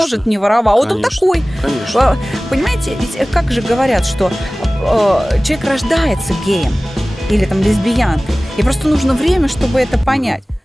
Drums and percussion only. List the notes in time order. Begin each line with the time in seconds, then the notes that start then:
1.34 kick, snare
1.55 snare
1.68 snare, hi-hat pedal
1.89 snare
2.01 kick, snare
2.22 snare
2.33 snare, hi-hat pedal
2.55 snare
2.61 snare
2.67 kick, snare
2.88 snare
3.00 snare, hi-hat pedal
3.21 snare
3.33 kick, snare
3.53 snare
3.59 snare
3.65 snare, hi-hat pedal
3.86 snare
3.98 kick, snare
4.19 snare
4.31 snare, hi-hat pedal
4.52 snare
4.64 kick, snare
4.85 snare
4.97 snare, hi-hat pedal
5.19 snare
5.31 kick, snare
5.52 snare
5.64 snare, hi-hat pedal
5.85 snare
5.97 kick, snare
6.19 snare
6.31 snare, hi-hat pedal
6.52 snare
6.63 kick, snare, crash
6.85 snare
6.97 snare, hi-hat pedal
7.18 snare
7.30 kick, snare
7.41 snare
7.51 snare
7.62 snare, hi-hat pedal
7.84 snare
7.95 kick, snare
8.17 snare
8.29 snare, hi-hat pedal
8.50 snare
8.61 kick, snare
8.83 snare
8.95 snare, hi-hat pedal
9.16 snare
9.28 kick, snare
9.49 snare
9.61 snare, hi-hat pedal
9.82 snare
9.94 kick, snare